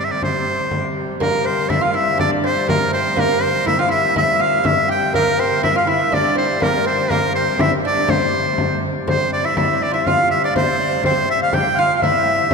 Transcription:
0.00 1.21 C3 medium
0.00 1.21 G3 medium
0.04 0.13 E5 medium
0.12 0.23 D5 medium
0.22 0.93 C5 medium
0.22 frame drum medium
0.71 frame drum medium
1.20 5.15 C3 medium
1.20 5.14 G3 medium
1.20 1.44 A#3 medium
1.20 1.66 A#4 medium
1.20 1.47 A#4 medium
1.20 frame drum medium
1.44 1.70 C4 medium
1.44 1.71 C5 medium
1.44 frame drum soft
1.70 1.81 E4 medium
1.70 1.79 D5 medium
1.70 1.84 E5 medium
1.70 1.75 E5 medium
1.70 frame drum medium
1.78 1.93 F4 medium
1.78 1.83 E5 medium
1.82 1.97 F5 medium
1.82 1.89 F5 medium
1.94 2.17 E4 medium
1.94 2.22 E5 medium
1.94 2.19 E5 medium
2.18 2.44 D4 medium
2.18 2.31 D5 medium
2.18 2.45 D5 medium
2.18 frame drum medium
2.44 2.67 C4 medium
2.44 2.70 C5 medium
2.44 2.67 C5 medium
2.44 frame drum soft
2.68 2.93 A#3 medium
2.68 2.93 A#4 medium
2.68 2.92 A#4 medium
2.68 frame drum medium
2.93 3.16 C4 medium
2.93 3.00 C5 medium
2.93 3.21 C5 medium
3.16 3.40 A#3 medium
3.16 3.44 A#4 medium
3.16 frame drum medium
3.41 3.67 C4 medium
3.41 3.66 C5 medium
3.41 frame drum soft
3.66 3.78 E4 medium
3.66 3.75 E5 medium
3.66 3.81 E5 medium
3.66 frame drum medium
3.78 3.88 F4 medium
3.78 3.90 F5 medium
3.78 3.92 F5 medium
3.78 3.81 G5 medium
3.89 4.15 E4 medium
3.89 4.15 E5 medium
3.89 4.14 E5 medium
4.15 4.39 E4 medium
4.15 4.61 E5 medium
4.15 4.43 E5 medium
4.15 frame drum medium
4.39 4.63 F4 medium
4.39 4.68 F5 medium
4.63 4.90 E4 medium
4.63 4.89 E5 medium
4.63 4.90 E5 medium
4.63 frame drum medium
4.88 5.15 G4 medium
4.88 5.12 G5 medium
4.88 5.13 G5 medium
5.12 9.07 C3 medium
5.12 9.07 G3 medium
5.12 5.37 A#3 medium
5.12 5.59 A#4 medium
5.12 5.41 A#4 medium
5.12 frame drum medium
5.39 5.64 C4 medium
5.39 5.63 C5 medium
5.39 frame drum soft
5.63 5.75 E4 medium
5.63 5.74 E5 medium
5.63 5.75 E5 medium
5.63 frame drum medium
5.74 5.87 F4 medium
5.74 5.89 F5 medium
5.74 5.90 F5 medium
5.87 6.12 E4 medium
5.87 6.11 E5 medium
5.87 6.16 E5 medium
6.11 6.38 D4 medium
6.11 6.58 D5 medium
6.11 6.37 D5 medium
6.11 frame drum medium
6.35 6.60 C4 medium
6.35 6.65 C5 medium
6.35 frame drum soft
6.60 6.85 A#3 medium
6.60 6.87 A#4 medium
6.60 6.86 A#4 medium
6.60 frame drum medium
6.86 7.11 C4 medium
6.86 7.10 C5 medium
6.86 7.12 C5 medium
7.09 7.36 A#3 medium
7.09 7.32 A#4 medium
7.09 7.35 A#4 medium
7.09 frame drum medium
7.33 7.61 C4 medium
7.33 7.59 C5 medium
7.33 7.62 C5 medium
7.33 frame drum soft
7.57 7.72 E4 medium
7.57 7.71 E5 medium
7.57 7.73 E5 medium
7.57 frame drum medium
7.85 8.10 D4 medium
7.85 8.12 D5 medium
8.08 8.78 C4 medium
8.08 8.78 C5 medium
8.08 8.84 C5 medium
8.08 frame drum medium
8.35 frame drum soft
8.58 frame drum medium
9.07 12.54 C3 medium
9.07 12.54 G3 medium
9.07 9.45 C4 medium
9.07 9.15 C5 medium
9.07 9.31 C5 medium
9.07 frame drum medium
9.31 9.45 D5 medium
9.31 9.47 D5 medium
9.44 9.56 E4 medium
9.44 9.52 D5 medium
9.44 9.48 E5 medium
9.44 9.57 E5 medium
9.50 9.56 E5 medium
9.56 9.88 E4 medium
9.56 9.82 E5 medium
9.56 9.84 E5 medium
9.56 frame drum medium
9.80 9.94 D5 medium
9.80 frame drum soft
9.92 10.06 E4 medium
9.92 9.94 F4 soft
9.92 10.08 E5 medium
9.92 10.09 E5 medium
10.06 10.44 F4 medium
10.06 10.31 F5 medium
10.06 frame drum medium
10.30 10.44 E5 medium
10.30 10.42 E5 medium
10.43 10.56 D4 medium
10.43 10.58 D5 medium
10.43 10.55 D5 medium
10.56 11.05 C4 medium
10.56 10.80 C5 medium
10.56 11.01 C5 medium
10.56 frame drum medium
10.79 11.03 D5 medium
10.79 frame drum soft
11.02 11.56 C4 medium
11.02 11.27 C5 medium
11.02 frame drum medium
11.06 11.28 C5 medium
11.28 11.40 E5 medium
11.28 11.41 E5 medium
11.41 11.51 F5 medium
11.41 11.56 F5 medium
11.51 11.79 G4 medium
11.51 11.76 G5 medium
11.51 11.81 G5 loud
11.51 frame drum medium
11.75 12.03 F4 medium
11.75 12.01 F5 medium
11.75 frame drum soft
11.79 11.95 F5 medium
11.95 12.05 F5 medium
11.99 12.54 E5 medium
11.99 frame drum medium
12.04 12.50 E4 medium
12.04 12.54 E5 medium
12.27 frame drum soft

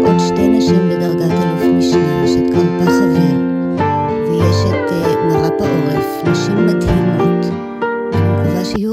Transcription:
0.00 0.49 C5 loud
0.05 0.37 F3 medium
0.05 0.37 C4 medium
0.05 0.37 F4 medium
0.05 2.24 A4 medium
0.05 0.36 A4 medium
0.37 0.67 C4 soft
0.37 0.68 F4 medium
0.37 0.68 A4 medium
0.67 1.28 F3 medium
0.67 1.29 C4 medium
0.67 1.29 F4 medium
0.67 1.30 A4 medium
1.29 1.60 F3 medium
1.29 1.61 C4 medium
1.29 1.60 F4 medium
1.29 1.59 A4 medium
1.60 1.91 C4 soft
1.60 1.92 F4 medium
1.60 1.91 A4 soft
1.92 2.23 F3 medium
1.92 2.23 C4 medium
1.92 2.23 F4 medium
1.92 2.21 A4 medium
2.22 2.53 C4 soft
2.22 2.54 F4 medium
2.22 2.54 A4 medium
2.54 2.85 F3 medium
2.54 2.85 C4 medium
2.54 2.84 F4 medium
2.54 2.86 A4 medium
2.86 3.14 C4 soft
2.86 3.15 F4 medium
2.86 3.86 A#4 loud
3.14 3.77 F3 medium
3.14 3.77 C4 medium
3.14 3.78 F4 medium
3.77 4.08 G2 medium
3.77 4.09 D3 medium
3.77 4.09 G3 medium
3.77 4.09 A#3 medium
3.77 4.08 D4 medium
3.77 4.07 A4 medium
3.77 4.79 A4 medium
4.08 4.39 G3 soft
4.08 4.39 A#3 soft
4.08 4.39 D4 soft
4.08 4.39 A4 soft
4.39 4.70 G2 medium
4.39 4.71 D3 medium
4.39 4.71 G3 medium
4.39 4.71 A#3 medium
4.39 4.71 D4 medium
4.39 4.70 A4 medium
4.39 6.40 C5 medium
4.70 5.01 D4 soft
4.70 5.02 E4 soft
4.70 5.02 G4 soft
4.70 5.11 A#4 medium
5.01 5.63 G3 soft
5.01 5.63 D4 medium
5.01 5.63 E4 medium
5.01 5.64 G4 medium
5.01 7.24 A4 medium
5.34 5.96 G4 medium
5.63 5.95 C3 medium
5.63 5.95 G3 medium
5.63 5.95 D4 medium
5.63 5.94 E4 medium
5.63 5.93 G4 medium
5.94 6.25 D4 soft
5.94 6.26 E4 soft
5.94 6.26 G4 soft
5.94 7.19 G4 medium
6.25 6.57 A#2 medium
6.25 6.57 D3 medium
6.25 6.57 F3 medium
6.25 6.57 A#3 medium
6.25 6.56 D4 medium
6.25 6.57 F4 medium
6.25 6.55 A#4 medium
6.56 6.87 F3 soft
6.56 6.87 A#3 soft
6.56 6.87 D4 soft
6.56 8.76 F4 medium
6.56 6.88 A#4 soft
6.87 7.19 A#2 medium
6.87 7.19 D3 medium
6.87 7.19 F3 medium
6.87 7.19 A#3 medium
6.87 7.18 D4 medium
6.87 7.17 A#4 medium
7.18 7.50 F3 soft
7.18 7.50 A#3 soft
7.18 7.50 D4 soft
7.18 8.76 G4 medium
7.18 7.50 A#4 soft
7.50 8.12 G3 medium
7.50 8.13 A#3 soft
7.50 8.13 D4 medium
7.81 8.76 A#4 medium
8.12 8.43 G2 medium
8.12 8.44 D3 medium
8.12 8.44 G3 medium
8.12 8.44 A#3 medium
8.12 8.43 D4 medium
8.44 8.74 G3 soft
8.44 8.75 A#3 soft
8.44 8.75 D4 soft

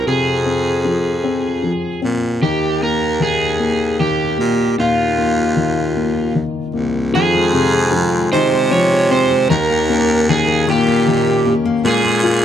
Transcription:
0.00 0.85 F3 soft
0.00 0.46 C4 soft
0.06 1.72 F2 medium
0.06 2.38 C3 medium
0.06 2.00 G#4 medium
0.46 1.22 C4 soft
0.85 1.61 F3 soft
1.24 2.00 C4 medium
1.63 2.40 F3 soft
2.02 2.40 A#2 medium
2.02 2.41 C4 soft
2.42 4.35 D#2 medium
2.42 3.18 D#3 medium
2.42 2.83 G4 medium
2.82 3.58 A#3 soft
2.82 3.22 A#4 medium
3.20 3.98 D#3 soft
3.20 4.00 G#4 medium
3.60 4.37 A#3 soft
4.00 5.53 D#3 soft
4.00 4.74 G4 medium
4.38 4.76 A#2 medium
4.38 5.17 A#3 soft
4.78 6.44 D#2 medium
4.78 7.10 A#2 medium
4.78 6.32 F4 medium
5.18 5.95 A#3 soft
5.56 6.34 D#3 soft
5.96 6.72 A#3 soft
6.35 7.12 D#3 soft
6.74 7.12 C2 medium
6.74 7.12 A#3 soft
7.14 8.28 F2 loud
7.14 8.32 D#3 medium
7.14 7.91 F3 medium
7.14 7.89 G#4 loud
7.35 8.11 G#3 medium
7.53 9.06 C3 medium
7.53 7.92 C4 medium
7.74 8.91 G#4 medium
7.92 8.70 F3 soft
7.92 8.71 C4 medium
8.13 8.51 G#3 medium
8.32 9.46 C3 medium
8.32 9.50 D#3 medium
8.32 9.46 D#4 medium
8.32 8.71 C5 loud
8.52 9.30 G#3 medium
8.71 9.47 F3 medium
8.71 9.11 C#5 loud
8.92 9.58 G#4 medium
9.10 9.48 C4 medium
9.10 9.58 C4 medium
9.10 9.48 C5 loud
9.31 9.58 G#3 medium
9.50 10.64 D#2 loud
9.50 10.28 D#3 medium
9.50 10.66 D#3 medium
9.50 10.29 A#4 medium
9.70 10.47 A#3 medium
9.90 10.67 A#3 medium
9.90 10.28 C#4 medium
10.28 11.06 D#3 medium
10.28 11.06 C#4 medium
10.28 10.69 G#4 medium
10.48 10.87 A#3 medium
10.67 11.54 A#2 medium
10.67 11.93 D#3 medium
10.67 11.45 A#3 medium
10.67 11.53 G4 medium
10.87 11.65 A#3 medium
11.07 11.83 D#3 soft
11.07 11.45 C#4 medium
11.26 11.93 G4 medium
11.45 11.84 A#3 soft
11.45 12.24 C#4 medium
11.65 11.84 A#3 medium
11.85 12.45 A#2 loud
11.85 12.04 G#3 medium
11.85 12.45 A#3 medium
11.85 12.45 G#4 medium
12.04 12.45 G#3 medium
12.24 12.45 C#4 medium
12.24 12.45 F4 medium

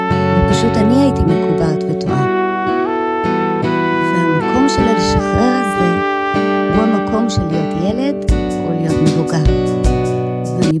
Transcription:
0.00 0.10 A3 soft
0.00 0.10 C#4 soft
0.00 0.10 F#4 soft
0.00 1.67 A4 medium
0.10 0.49 F#2 medium
0.10 0.49 C#3 medium
0.10 0.49 F#3 medium
0.10 0.50 A3 medium
0.10 0.50 C#4 medium
0.10 0.50 F#4 medium
0.50 1.27 F#2 medium
0.50 1.27 C#3 medium
0.50 1.28 F#3 medium
0.50 1.28 A3 medium
0.50 1.28 C#4 medium
0.50 1.30 F#4 medium
1.28 2.06 F#3 medium
1.28 2.06 A3 medium
1.28 2.07 C#4 medium
1.28 2.09 F#4 medium
2.06 2.66 G3 medium
2.06 2.67 B3 medium
2.06 2.67 E4 medium
2.06 2.66 F#4 medium
2.06 2.88 F#4 medium
2.67 3.24 B3 soft
2.67 3.23 E4 soft
2.67 3.23 F#4 medium
2.86 3.62 A4 medium
3.24 3.61 E3 medium
3.24 3.61 G3 medium
3.24 3.62 B3 medium
3.24 3.62 E4 medium
3.24 3.62 F#4 medium
3.62 4.40 E3 medium
3.62 4.39 G3 medium
3.62 4.40 B3 medium
3.62 4.40 E4 medium
3.62 4.40 F#4 medium
3.62 4.42 B4 medium
4.40 4.77 G3 medium
4.40 4.79 B3 medium
4.40 4.79 E4 medium
4.40 4.80 F#4 medium
4.40 5.21 A4 medium
4.78 5.78 G3 medium
4.78 5.78 A3 medium
4.78 5.79 D4 medium
4.78 5.77 G4 medium
5.20 7.91 G4 medium
5.78 6.34 A3 soft
5.78 6.34 D4 soft
5.78 6.34 G4 soft
6.34 6.72 G3 medium
6.34 6.72 A3 medium
6.34 6.73 D4 medium
6.34 6.73 G4 medium
6.73 7.50 G3 medium
6.73 7.51 A3 medium
6.73 7.52 D4 medium
6.73 7.51 G4 medium
7.51 8.28 G3 medium
7.51 8.29 A3 medium
7.51 8.31 D4 medium
7.51 8.30 G4 medium
8.28 8.89 F#3 medium
8.28 8.90 B3 medium
8.28 8.89 D4 medium
8.28 8.89 F#4 medium
8.28 kick medium
8.28 shaker medium
8.50 shaker soft
8.89 9.46 B3 soft
8.89 9.46 D4 soft
8.89 9.46 F#4 medium
8.89 shaker soft
9.06 snare medium
9.06 shaker medium
9.28 shaker soft
9.45 9.83 B2 medium
9.45 9.84 F#3 medium
9.45 9.84 B3 medium
9.45 9.85 D4 medium
9.45 9.85 F#4 medium
9.45 kick medium
9.66 shaker soft
9.84 10.62 B2 medium
9.84 10.62 F#3 medium
9.84 10.62 B3 medium
9.84 10.63 D4 medium
9.84 10.65 F#4 medium
9.84 kick medium
9.84 shaker medium
10.05 shaker soft
10.45 shaker soft
10.62 10.71 F#3 medium
10.62 10.71 B3 medium
10.62 10.71 D4 medium
10.62 10.71 F#4 medium
10.62 snare medium
10.62 shaker medium

